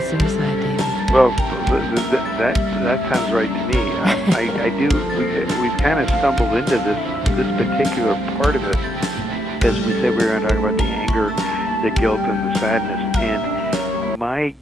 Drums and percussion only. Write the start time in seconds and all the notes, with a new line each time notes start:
0.20 kick, ride
0.78 snare, ride, tambourine
1.08 kick
1.38 kick, ride
1.67 kick
1.96 snare, ride, tambourine
2.55 kick, ride
3.14 snare, ride, tambourine
3.73 kick, ride
4.31 snare, ride, tambourine
4.90 kick, ride
5.49 snare, ride, tambourine
5.79 kick
6.08 kick, ride
6.38 kick
6.67 snare, ride, tambourine
7.26 kick, ride
7.85 snare, ride, tambourine
8.44 kick, ride
8.73 kick
9.02 snare, ride, tambourine
9.61 kick, crash
10.20 snare, ride, tambourine
10.49 kick
10.79 kick, ride
11.08 kick
11.37 snare, ride, tambourine
11.96 kick, ride
12.55 snare, ride, tambourine
13.14 kick, ride
13.72 snare, ride, tambourine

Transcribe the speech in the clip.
suicide, David. Well, the, the, that that sounds right to me. I, I, I do. We uh, we've kind of stumbled into this this particular part of it because we said we were going to talk about the anger, the guilt, and the sadness. And my